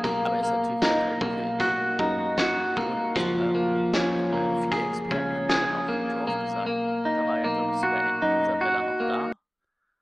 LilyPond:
<<
  \new Staff \with { instrumentName = "Clean electric guitar" } { \time 4/4 \key b \lydian \tempo 4 = 77 ais8 ais8 dis'8 ais8 fis'8 dis'8 fis'8 ais8 | eis8 ais8 cis'8 ais8 gis'8 cis'8 gis'8 ais8 | ais8 ais8 dis'8 ais8 fis'8 dis'8 fis'8 ais8 | }
  \new Staff \with { instrumentName = "Fingered electric bass" } { \clef bass \time 4/4 \key b \lydian b,,4. b,,4 fis,4 r8 | fis,,4. fis,,4 cis,4 r8 | b,,4. b,,4 fis,4 r8 | }
  \new DrumStaff \with { instrumentName = "Drums" } \drummode { \time 4/4 <hh bd>4 <hh sn tamb>8 bd8 <hh bd>8 bd8 <hh sn tamb>8 bd8 | <hh bd>4 <hh sn tamb>4 <hh bd>8 bd8 <hh sn tamb>4 | r4 r4 r4 r4 | }
>>